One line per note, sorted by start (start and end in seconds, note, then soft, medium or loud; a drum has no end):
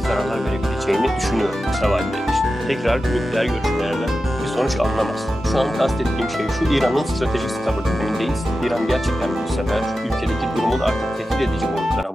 0.00 0.55 C3 loud
0.00 0.61 C3 medium
0.00 0.29 G3 medium
0.00 0.29 B3 medium
0.00 0.29 E4 medium
0.00 0.17 E4 medium
0.00 0.18 C5 medium
0.00 kick medium
0.00 ride soft
0.05 0.18 B4 medium
0.05 0.22 E5 medium
0.05 0.18 E5 medium
0.19 muted cavaquinho stroke soft
0.19 cross-stick medium
0.33 0.44 G3 medium
0.33 0.44 B3 medium
0.33 0.47 E4 soft
0.33 0.44 E4 medium
0.33 0.46 B4 medium
0.33 0.47 C5 medium
0.33 0.44 E5 medium
0.33 ride soft
0.46 0.88 G3 medium
0.46 0.88 B3 medium
0.46 0.89 E4 medium
0.46 0.77 B4 medium
0.46 0.77 C5 medium
0.46 0.76 E5 medium
0.46 kick medium
0.46 ride medium
0.63 1.21 G2 medium
0.63 1.15 C3 loud
0.63 kick medium
0.63 cross-stick medium
0.63 ride medium
0.78 0.92 B4 soft
0.78 0.92 C5 soft
0.78 0.92 E5 medium
0.92 1.12 G3 medium
0.92 1.12 B3 medium
0.92 1.07 E4 soft
0.92 1.12 E4 medium
0.92 1.08 A4 medium
0.92 1.05 B4 soft
0.92 1.06 C5 medium
0.92 1.04 E5 soft
0.92 cross-stick medium
0.92 ride medium
1.05 1.23 F#4 medium
1.05 1.21 B4 medium
1.05 1.22 C5 medium
1.05 1.21 E5 medium
1.05 kick medium
1.05 ride soft
1.22 1.75 G2 medium
1.22 1.81 C3 medium
1.22 1.42 G3 medium
1.22 1.42 B3 medium
1.22 1.37 E4 medium
1.22 1.42 E4 medium
1.22 1.38 G4 medium
1.22 1.38 B4 medium
1.22 1.37 C5 medium
1.22 1.37 E5 medium
1.22 kick medium
1.22 cross-stick medium
1.22 ride medium
1.38 1.54 B4 medium
1.38 1.52 B4 soft
1.38 1.52 C5 soft
1.38 1.52 E5 soft
1.52 1.82 G3 medium
1.52 1.82 B3 medium
1.52 1.83 E4 medium
1.52 1.63 D5 medium
1.52 muted cavaquinho stroke soft
1.52 ride medium
1.63 1.97 B4 medium
1.63 1.96 E5 medium
1.63 1.73 G5 medium
1.63 kick medium
1.67 1.97 C5 medium
1.67 cross-stick medium
1.67 ride soft
1.74 1.83 F5 medium
1.84 2.35 G2 medium
1.84 2.41 G2 medium
1.84 1.98 E5 medium
1.84 kick medium
1.84 ride medium
1.98 2.39 G3 medium
1.98 2.40 B3 medium
1.98 2.40 E4 medium
1.98 2.13 B4 soft
1.98 2.12 C5 soft
1.98 2.13 E5 medium
1.98 2.13 F5 medium
1.98 cross-stick medium
2.12 2.27 E4 medium
2.12 2.26 B4 medium
2.12 2.27 C5 medium
2.12 2.25 E5 medium
2.12 2.27 G5 medium
2.12 ride soft
2.27 2.42 B4 soft
2.27 2.43 C5 soft
2.27 2.42 E5 medium
2.27 3.15 A5 medium
2.27 kick medium
2.27 cross-stick medium
2.27 ride soft
2.42 2.95 B2 loud
2.42 3.02 B2 medium
2.42 2.53 F3 medium
2.42 2.54 A3 medium
2.42 2.54 D4 medium
2.42 2.57 F4 medium
2.42 2.58 A4 medium
2.42 2.58 B4 medium
2.42 2.58 D5 medium
2.42 kick medium
2.42 ride soft
2.59 3.00 F3 medium
2.59 3.00 A3 medium
2.59 3.00 D4 medium
2.59 muted cavaquinho stroke soft
2.59 cross-stick medium
2.72 2.87 F4 medium
2.72 2.87 A4 medium
2.72 2.87 B4 medium
2.72 2.85 D5 medium
2.72 ride soft
2.87 3.18 A4 medium
2.87 3.17 B4 medium
2.87 3.17 D5 medium
2.87 kick medium
2.87 ride soft
3.03 3.55 B2 loud
3.03 3.62 B2 medium
3.03 3.30 F3 medium
3.03 3.30 A3 medium
3.03 3.30 D4 medium
3.03 kick medium
3.03 cross-stick medium
3.03 ride medium
3.19 3.33 A4 soft
3.19 3.34 B4 soft
3.19 3.33 D5 medium
3.33 3.52 F3 medium
3.33 3.52 A3 medium
3.33 3.52 D4 medium
3.33 3.47 F4 soft
3.33 3.48 A4 soft
3.33 3.48 B4 soft
3.33 3.46 D5 medium
3.33 cross-stick medium
3.33 ride soft
3.47 3.63 G4 medium
3.47 3.63 A4 medium
3.47 3.63 B4 medium
3.47 3.62 D5 medium
3.47 kick medium
3.47 ride soft
3.64 4.15 E2 medium
3.64 4.22 E3 medium
3.64 3.82 C4 medium
3.64 3.82 D4 medium
3.64 3.78 E4 medium
3.64 3.79 G#4 medium
3.64 3.78 G#4 medium
3.64 3.82 G#4 medium
3.64 3.79 C5 medium
3.64 3.79 D5 medium
3.64 kick medium
3.64 cross-stick medium
3.64 ride medium
3.79 3.92 G4 medium
3.79 3.94 G#4 soft
3.79 3.94 C5 soft
3.79 3.93 D5 soft
3.93 4.22 C4 medium
3.93 4.23 D4 medium
3.93 4.23 G#4 medium
3.93 4.07 A#4 loud
3.93 muted cavaquinho stroke soft
3.93 ride soft
4.07 4.39 G#4 medium
4.07 5.55 C5 medium
4.07 4.38 C5 medium
4.07 4.37 D5 medium
4.07 kick medium
4.07 cross-stick medium
4.07 ride soft
4.24 4.76 C3 loud
4.24 4.68 E3 medium
4.24 kick medium
4.24 ride soft
4.39 4.65 C4 medium
4.39 4.65 D4 medium
4.39 4.66 G#4 medium
4.39 4.53 G#4 soft
4.39 4.53 C5 soft
4.39 4.53 D5 soft
4.39 cross-stick medium
4.53 4.68 E4 medium
4.53 4.68 G#4 medium
4.53 4.67 C5 medium
4.53 4.66 D5 medium
4.53 ride medium
4.67 4.94 G3 medium
4.67 4.94 C4 medium
4.67 4.95 E4 medium
4.67 4.83 G#4 soft
4.67 4.83 C5 soft
4.67 4.82 D5 medium
4.67 kick medium
4.67 cross-stick medium
4.67 ride medium
4.84 5.36 A2 loud
4.84 5.42 A2 medium
4.84 4.98 G4 medium
4.84 4.98 C5 medium
4.84 4.99 E5 medium
4.84 4.99 A5 medium
4.84 kick medium
4.84 ride medium
4.99 5.41 G3 medium
4.99 5.41 C4 medium
4.99 5.41 E4 medium
4.99 muted cavaquinho stroke soft
4.99 cross-stick medium
5.14 5.28 G4 soft
5.14 5.28 C5 medium
5.14 5.28 E5 medium
5.14 5.27 A5 medium
5.14 ride medium
5.28 5.59 C5 medium
5.28 5.58 E5 medium
5.28 5.58 A5 medium
5.28 kick medium
5.28 ride medium
5.44 5.96 A2 loud
5.44 6.02 E3 medium
5.44 5.63 G3 medium
5.44 5.63 C4 medium
5.44 5.63 E4 medium
5.44 kick medium
5.44 cross-stick medium
5.44 ride medium
5.60 5.74 C5 soft
5.60 5.74 E5 medium
5.60 5.74 A5 medium
5.74 6.00 G3 medium
5.74 6.00 C4 medium
5.74 6.00 E4 medium
5.74 5.88 G4 soft
5.74 5.89 C5 medium
5.74 5.89 E5 medium
5.74 5.87 A5 medium
5.74 cross-stick medium
5.74 ride medium
5.88 6.04 C5 medium
5.88 6.04 E5 medium
5.88 6.03 A5 medium
5.88 kick medium
5.88 ride medium
6.04 6.56 E2 medium
6.04 6.62 A2 medium
6.04 6.22 G3 medium
6.04 6.22 C4 medium
6.04 6.23 E4 medium
6.04 6.19 G4 medium
6.04 6.19 C5 medium
6.04 6.19 E5 medium
6.04 6.20 G5 medium
6.04 6.19 A5 medium
6.04 kick medium
6.04 cross-stick medium
6.04 ride medium
6.20 6.34 C5 soft
6.20 6.34 E5 soft
6.20 6.33 F5 medium
6.20 6.34 A5 soft
6.34 6.75 G3 medium
6.34 6.75 C4 medium
6.34 6.75 E4 medium
6.34 6.48 E5 medium
6.34 muted cavaquinho stroke soft
6.34 ride medium
6.48 6.79 C5 medium
6.48 6.64 D5 medium
6.48 6.79 E5 medium
6.48 6.78 A5 medium
6.48 kick medium
6.48 cross-stick medium
6.48 ride medium
6.64 7.10 E2 medium
6.64 7.22 E3 medium
6.64 6.80 C5 medium
6.64 kick medium
6.64 ride soft
6.80 7.05 G3 medium
6.80 7.06 C4 medium
6.80 7.06 E4 medium
6.80 6.94 C5 soft
6.80 6.89 E5 medium
6.80 6.94 E5 soft
6.80 6.94 A5 soft
6.80 cross-stick medium
6.94 7.08 G4 medium
6.94 7.09 C5 medium
6.94 7.09 E5 medium
6.94 7.08 A5 medium
6.94 ride soft
7.09 7.35 G3 medium
7.09 7.35 C4 medium
7.09 7.35 E4 medium
7.09 7.24 C5 soft
7.09 7.24 E5 soft
7.09 7.23 A5 soft
7.09 kick medium
7.09 cross-stick medium
7.09 ride soft
7.25 7.82 A2 medium
7.25 7.76 A2 loud
7.25 7.39 G4 medium
7.25 7.39 C5 medium
7.25 7.40 E5 medium
7.25 7.40 A5 medium
7.25 kick medium
7.25 ride medium
7.40 7.81 G3 medium
7.40 7.81 C4 medium
7.40 7.82 E4 medium
7.40 muted cavaquinho stroke soft
7.40 cross-stick medium
7.54 7.68 G4 medium
7.54 7.69 C5 medium
7.54 7.69 E5 medium
7.54 7.67 A5 medium
7.54 ride medium
7.69 7.99 C5 medium
7.69 7.99 E5 medium
7.69 7.98 A5 medium
7.69 kick medium
7.69 ride soft
7.85 8.36 A2 loud
7.85 8.42 E3 medium
7.85 8.03 G3 medium
7.85 8.03 C4 medium
7.85 8.03 E4 medium
7.85 kick medium
7.85 cross-stick medium
7.85 ride soft
8.00 8.14 C5 soft
8.00 8.15 E5 soft
8.00 8.14 A5 soft
8.14 8.40 G3 medium
8.14 8.41 C4 medium
8.14 8.41 E4 medium
8.14 8.29 G4 medium
8.14 8.29 C5 soft
8.14 8.29 E5 medium
8.14 8.27 A5 soft
8.14 cross-stick medium
8.14 ride medium
8.29 8.44 C5 medium
8.29 8.44 E5 medium
8.29 8.43 A5 medium
8.29 kick medium
8.29 ride soft
8.45 8.97 E2 loud
8.45 9.03 A2 medium
8.45 8.71 G3 medium
8.45 8.71 C4 medium
8.45 8.71 E4 medium
8.45 8.59 G4 medium
8.45 8.59 C5 medium
8.45 8.60 E5 medium
8.45 8.59 A5 medium
8.45 kick medium
8.45 cross-stick medium
8.45 ride medium
8.60 8.74 C5 soft
8.60 8.75 E5 soft
8.60 8.76 F5 medium
8.60 8.74 A5 medium
8.75 9.03 G3 medium
8.75 9.04 C4 medium
8.75 9.04 E4 medium
8.75 8.90 E5 medium
8.75 muted cavaquinho stroke soft
8.75 ride soft
8.89 9.20 C5 medium
8.89 9.05 D5 medium
8.89 9.20 E5 medium
8.89 9.19 A5 medium
8.89 kick medium
8.89 cross-stick medium
8.89 ride soft
9.06 9.57 E2 loud
9.06 9.63 E3 medium
9.06 9.49 C5 medium
9.06 kick medium
9.06 ride soft
9.21 9.47 G3 medium
9.21 9.47 C4 medium
9.21 9.47 E4 medium
9.21 9.35 C5 soft
9.21 9.35 E5 soft
9.21 9.35 A5 medium
9.21 cross-stick medium
9.35 9.49 G4 medium
9.35 9.50 C5 medium
9.35 9.50 E5 medium
9.35 9.49 A5 medium
9.35 ride soft
9.50 9.76 C4 medium
9.50 9.76 G4 medium
9.50 9.76 B4 medium
9.50 9.65 C5 soft
9.50 9.65 E5 soft
9.50 9.64 A5 medium
9.50 kick medium
9.50 cross-stick medium
9.50 ride soft
9.66 10.17 A2 loud
9.66 10.24 A3 medium
9.66 9.80 A4 medium
9.66 9.80 C5 soft
9.66 9.95 C5 loud
9.66 9.81 E5 soft
9.66 9.80 G5 medium
9.66 kick medium
9.66 ride soft
9.82 9.95 C5 medium
9.82 9.96 E5 medium
9.82 9.95 G5 medium
9.82 cross-stick medium
9.96 10.02 E5 medium
9.96 muted cavaquinho stroke soft
9.96 ride soft
10.10 10.51 C4 medium
10.10 10.52 G4 medium
10.10 10.52 B4 medium
10.10 10.25 C5 soft
10.10 10.17 D5 medium
10.10 10.25 E5 medium
10.10 10.24 G5 medium
10.10 kick medium
10.10 ride soft
10.26 10.77 E2 medium
10.26 10.84 E3 medium
10.26 10.40 A4 soft
10.26 10.40 C5 soft
10.26 10.58 C5 medium
10.26 10.41 E5 medium
10.26 10.40 G5 medium
10.26 kick medium
10.26 cross-stick medium
10.26 ride medium
10.41 10.55 C5 medium
10.41 10.56 E5 medium
10.41 10.55 G5 medium
10.55 10.81 C4 medium
10.55 10.81 G4 medium
10.55 10.85 A4 medium
10.55 10.63 A4 medium
10.55 10.81 B4 medium
10.55 10.85 C5 medium
10.55 10.85 E5 medium
10.55 10.86 G5 medium
10.55 cross-stick medium
10.55 ride medium
10.70 10.87 B4 medium
10.70 kick medium
10.70 ride soft
10.86 11.38 A2 medium
10.86 11.44 A3 medium
10.86 11.15 C4 medium
10.86 11.15 G4 medium
10.86 11.00 A4 soft
10.86 11.15 B4 medium
10.86 11.01 C5 soft
10.86 11.30 C5 loud
10.86 11.01 E5 soft
10.86 11.00 G5 medium
10.86 kick medium
10.86 cross-stick medium
10.86 ride soft
11.01 11.15 C5 medium
11.01 11.15 E5 medium
11.01 11.15 G5 medium
11.15 muted cavaquinho stroke soft
11.15 ride medium
11.30 11.57 C4 medium
11.30 11.57 G4 medium
11.30 11.57 B4 medium
11.30 11.73 C5 medium
11.30 11.61 C5 medium
11.30 11.60 E5 medium
11.30 11.60 G5 medium
11.30 kick medium
11.30 cross-stick medium
11.30 ride soft
11.47 11.85 E2 medium
11.47 12.03 E3 medium
11.47 kick medium
11.47 ride soft
11.62 11.87 C4 medium
11.62 11.87 G4 medium
11.62 11.87 B4 medium
11.62 11.75 C5 medium
11.62 11.76 E5 medium
11.62 11.75 G5 medium
11.62 cross-stick medium
11.76 11.90 A4 soft
11.76 12.03 A4 medium
11.76 11.90 C5 medium
11.76 11.91 E5 medium
11.76 11.90 G5 medium
11.76 ride soft
11.90 12.03 A3 medium
11.90 12.03 C4 medium
11.90 12.03 D#4 medium
11.90 12.03 C5 medium
11.90 12.03 E5 medium
11.90 12.03 G5 medium
11.90 kick medium
11.90 cross-stick medium
11.90 ride soft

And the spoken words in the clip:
zararlar verebileceğini düşünüyorum kısa vadede. İşte tekrar nükleer görüşmelerden bir sonuç alınamazsa. Şu an kastettiğim şey şu, İran'ın stratejik sabır dönemindeyiz. İran gerçekten bu sefer ülkedeki durumun artık tehdit edici boyutlara